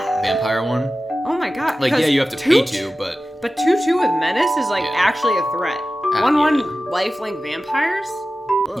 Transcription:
0.00 0.25 G4 medium
0.00 0.23 B4 soft
0.00 0.23 D5 medium
0.00 0.29 G5 medium
0.07 0.27 F#5 medium
0.28 0.68 A4 medium
0.28 1.10 E5 medium
0.69 1.06 A4 soft
0.69 1.06 C#5 soft
1.10 3.53 D4 soft
1.10 3.16 F#5 medium
1.51 2.17 A4 soft
1.91 2.58 D5 soft
2.33 2.99 A4 soft
2.75 3.41 D5 soft
3.16 3.57 A4 soft
3.57 6.00 D4 medium
3.57 3.99 F#5 medium
3.99 4.65 A4 soft
3.99 4.40 A5 medium
4.39 5.05 D5 soft
4.39 5.22 B5 medium
4.81 5.47 A4 soft
5.23 5.88 D5 soft
5.23 6.04 C#6 medium
5.63 6.04 A4 soft
6.03 8.46 F#4 medium
6.03 8.50 D6 medium
6.45 7.11 A4 soft
6.86 7.52 D5 soft
7.27 7.93 A4 soft
7.68 8.34 A5 medium
8.09 8.50 A4 soft
8.49 8.66 G4 medium
8.49 8.66 B5 medium

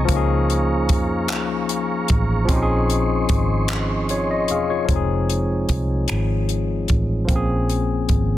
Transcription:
0.00 2.45 A#5 medium
0.00 4.85 C#6 medium
0.05 2.43 F3 medium
0.05 2.44 A#3 medium
0.05 4.84 G#4 medium
0.05 2.46 F5 medium
0.05 kick loud
0.05 closed hi-hat medium
0.10 0.90 C#2 medium
0.10 2.46 C#4 medium
0.10 2.47 D#4 medium
0.16 2.48 G#4 medium
0.50 closed hi-hat soft
0.89 1.30 F2 medium
0.89 kick medium
0.89 closed hi-hat medium
1.28 2.06 C#2 loud
1.28 clap loud
1.28 closed hi-hat medium
1.69 closed hi-hat soft
2.08 2.46 A1 medium
2.08 kick medium
2.08 closed hi-hat soft
2.45 4.83 F3 medium
2.45 4.84 C4 medium
2.45 kick loud
2.45 closed hi-hat medium
2.49 3.25 A#1 loud
2.49 4.86 C#4 medium
2.49 4.87 D#4 medium
2.49 4.86 D#5 medium
2.49 4.87 C6 medium
2.56 2.59 G4 medium
2.62 4.12 G#4 medium
2.90 closed hi-hat soft
3.29 4.51 G#1 medium
3.29 kick medium
3.29 closed hi-hat medium
3.68 clap loud
3.68 closed hi-hat medium
4.09 4.29 F4 soft
4.09 4.29 C#5 medium
4.09 closed hi-hat soft
4.31 4.49 D#5 medium
4.48 4.86 E1 medium
4.48 4.69 G#4 medium
4.48 4.69 F5 medium
4.48 closed hi-hat soft
4.70 5.08 F4 soft
4.70 5.07 C#5 medium
4.85 7.23 F3 medium
4.85 7.24 G#3 medium
4.85 kick medium
4.85 closed hi-hat medium
4.90 5.65 F1 medium
4.90 7.26 C4 medium
4.90 7.27 D#4 medium
4.96 7.28 G#4 medium
5.30 closed hi-hat soft
5.69 6.06 C2 medium
5.69 kick medium
5.69 closed hi-hat soft
6.08 6.86 G#1 medium
6.08 finger snap loud
6.08 closed hi-hat medium
6.49 closed hi-hat soft
6.88 7.26 A1 medium
6.88 kick medium
6.88 closed hi-hat soft
7.25 8.37 F3 medium
7.25 8.37 A#3 medium
7.29 8.05 A#1 loud
7.29 8.37 C4 medium
7.29 kick loud
7.29 closed hi-hat medium
7.33 8.37 C#4 medium
7.33 8.37 G#4 medium
7.69 closed hi-hat soft
8.09 8.37 G#1 medium
8.09 kick medium
8.09 closed hi-hat soft

